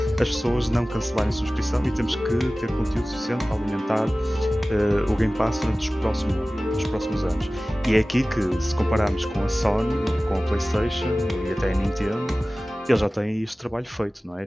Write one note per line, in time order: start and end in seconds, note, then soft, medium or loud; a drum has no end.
0.00 0.39 C2 loud
0.00 8.47 G3 medium
0.00 12.92 A3 medium
0.00 12.92 C4 medium
0.07 mid tom medium
0.07 shaker medium
0.18 0.44 D4 medium
0.18 finger snap medium
0.18 kick loud
0.18 shaker medium
0.35 0.45 C5 medium
0.35 shaker soft
0.46 1.03 G1 loud
0.46 0.76 D#4 medium
0.46 0.72 G4 medium
0.63 udu medium
0.63 shaker medium
0.73 0.88 F4 medium
0.73 1.03 F4 medium
0.73 kick loud
0.73 shaker medium
0.90 1.01 C4 medium
0.90 shaker soft
1.01 1.12 C2 medium
1.01 1.17 D4 medium
1.01 1.31 G4 medium
1.18 2.61 C2 medium
1.18 1.44 D#4 medium
1.18 finger snap medium
1.18 shaker medium
1.30 1.59 D#4 medium
1.30 1.34 F4 medium
1.30 kick loud
1.30 shaker medium
1.45 1.56 G4 medium
1.45 shaker soft
1.57 1.87 D4 medium
1.57 1.84 G4 medium
1.73 udu medium
1.73 shaker medium
1.84 2.11 C4 medium
1.84 2.14 D#4 medium
1.84 kick loud
1.84 mid tom medium
1.84 shaker medium
2.02 shaker soft
2.12 2.43 G4 loud
2.12 2.22 A4 medium
2.29 mid tom medium
2.29 shaker medium
2.41 2.68 F4 loud
2.41 finger snap medium
2.41 kick loud
2.41 shaker medium
2.56 2.68 C5 medium
2.56 shaker soft
2.68 3.17 G1 medium
2.68 2.98 D#4 medium
2.68 2.95 G4 medium
2.85 udu loud
2.85 shaker medium
2.96 3.52 D4 loud
2.96 3.11 F4 medium
2.96 kick loud
2.96 shaker medium
3.13 3.23 C4 medium
3.13 shaker soft
3.24 3.39 D4 medium
3.40 3.56 A1 medium
3.40 3.66 D#4 medium
3.40 finger snap medium
3.40 shaker medium
3.52 4.10 D4 loud
3.52 kick loud
3.52 shaker medium
3.68 3.78 G4 medium
3.68 shaker soft
3.79 4.06 G4 medium
3.97 shaker medium
4.07 4.84 C2 loud
4.07 4.34 C4 medium
4.07 4.64 A4 loud
4.07 kick loud
4.07 shaker medium
4.24 shaker soft
4.35 4.44 A4 medium
4.51 mid tom medium
4.51 shaker medium
4.63 finger snap medium
4.63 kick loud
4.63 shaker medium
4.79 4.90 C5 medium
4.79 shaker soft
4.90 5.47 G1 loud
4.90 5.17 G4 medium
4.90 5.17 G4 loud
5.07 udu medium
5.07 shaker medium
5.18 5.30 D4 loud
5.18 5.33 F4 medium
5.18 kick loud
5.18 shaker medium
5.30 6.04 D#4 loud
5.35 5.46 C4 medium
5.35 shaker soft
5.46 5.56 C2 medium
5.46 5.62 D4 medium
5.62 7.06 C2 loud
5.62 5.89 D#4 medium
5.62 finger snap medium
5.62 shaker medium
5.74 kick loud
5.74 shaker medium
5.91 6.01 G4 medium
5.91 shaker soft
6.02 6.32 D4 medium
6.02 6.28 G4 medium
6.18 udu medium
6.18 shaker medium
6.29 6.56 C4 medium
6.29 6.51 G4 loud
6.29 kick loud
6.29 mid tom medium
6.29 shaker medium
6.46 shaker soft
6.52 6.59 F4 medium
6.57 7.68 D#4 loud
6.57 6.67 A4 medium
6.73 mid tom medium
6.73 shaker medium
6.85 finger snap medium
6.85 kick loud
6.85 shaker medium
7.01 7.12 C5 medium
7.01 shaker soft
7.12 7.61 G1 loud
7.12 7.39 G4 medium
7.29 udu medium
7.29 shaker medium
7.40 7.55 F4 medium
7.40 kick loud
7.40 shaker medium
7.56 7.68 C4 medium
7.56 shaker soft
7.68 8.45 G1 medium
7.68 7.84 D4 medium
7.68 udu medium
7.84 8.10 D#4 medium
7.84 finger snap medium
7.84 shaker medium
7.96 kick loud
7.96 shaker medium
8.12 8.22 G4 medium
8.12 shaker soft
8.24 8.50 G4 medium
8.24 mid tom medium
8.41 shaker medium
8.52 9.28 D2 loud
8.52 12.92 F3 medium
8.52 8.78 C4 medium
8.52 13.04 C4 medium
8.52 13.04 F4 medium
8.52 9.31 F4 loud
8.52 kick loud
8.52 shaker medium
8.69 shaker soft
8.79 8.89 A4 medium
8.96 mid tom medium
8.96 shaker medium
9.07 finger snap medium
9.07 kick loud
9.07 shaker medium
9.23 9.34 C5 medium
9.23 shaker soft
9.35 9.92 A1 loud
9.35 9.61 G4 medium
9.35 9.65 A#4 loud
9.51 udu medium
9.51 shaker medium
9.62 9.77 F4 medium
9.62 10.48 A4 loud
9.62 kick loud
9.62 shaker medium
9.78 9.90 C4 medium
9.78 shaker soft
9.90 10.01 D2 medium
9.90 10.06 D4 medium
10.07 11.50 D2 loud
10.07 10.33 D4 medium
10.07 finger snap medium
10.07 shaker medium
10.18 kick loud
10.18 shaker medium
10.35 10.45 G4 medium
10.35 shaker soft
10.46 10.73 G4 medium
10.46 10.76 G4 medium
10.62 udu medium
10.62 shaker medium
10.74 11.00 C4 medium
10.74 11.87 F4 loud
10.74 kick loud
10.74 mid tom medium
10.74 shaker medium
10.91 shaker soft
11.02 11.11 A4 medium
11.18 mid tom medium
11.18 shaker medium
11.30 finger snap medium
11.30 kick loud
11.30 shaker medium
11.45 11.56 C5 medium
11.45 shaker soft
11.57 12.06 A1 medium
11.57 11.84 G4 medium
11.73 udu medium
11.73 shaker medium
11.84 11.99 F4 medium
11.84 12.69 A4 medium
11.84 kick loud
11.84 shaker medium
12.01 12.12 C4 medium
12.01 shaker soft
12.12 12.27 D4 medium
12.29 12.44 C2 loud
12.29 12.55 D4 medium
12.29 finger snap medium
12.29 shaker medium
12.41 kick loud
12.41 shaker medium
12.57 12.67 G4 medium
12.57 shaker soft
12.68 12.95 G4 medium
12.86 shaker medium
12.96 13.04 G1 loud
12.96 13.04 D3 medium
12.96 13.04 G3 medium
12.96 13.04 A#3 medium
12.96 13.04 C4 medium
12.96 kick loud
12.96 shaker medium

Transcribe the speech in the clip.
as pessoas não cancelarem subscrição e temos que ter conteúdo suficiente para alimentar uh, o Game Pass durante os, próximo ano, os próximos anos. E é aqui que, se compararmos com a Sony, eh, com a PlayStation e até a Nintendo, eles já têm este trabalho feito, não é?